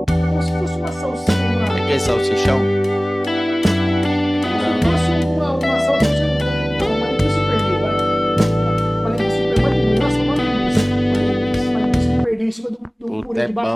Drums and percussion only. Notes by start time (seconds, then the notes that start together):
0.08 kick, ride
0.48 ride
0.87 ride
1.27 snare, ride
1.66 ride
2.06 kick, snare, ride
2.45 kick, ride
2.84 ride
3.24 ride
3.63 snare, ride
4.03 ride
4.42 ride
4.82 kick, ride
5.22 ride
5.61 ride
6.00 snare, ride
6.40 ride
6.79 kick, snare, ride
7.19 kick, ride
7.59 ride
7.99 ride
8.38 snare, ride
8.78 ride
9.18 ride
9.56 kick, ride
9.97 ride
10.36 ride
10.75 snare, ride
11.15 ride
11.54 kick, ride
11.94 kick, ride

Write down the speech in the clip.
É como se fosse uma salsinha, uma. É aquele salsichão? É como Não. se fosse uma, uma salsicha, uma, não, uma linguiça de pernil, vai. Ah. Uma linguiça de pernil, uma linguiça, nossa, uma linguiça. Uma linguiça. Uma linguiça de pernil em cima do, do Puta, purê é de batata.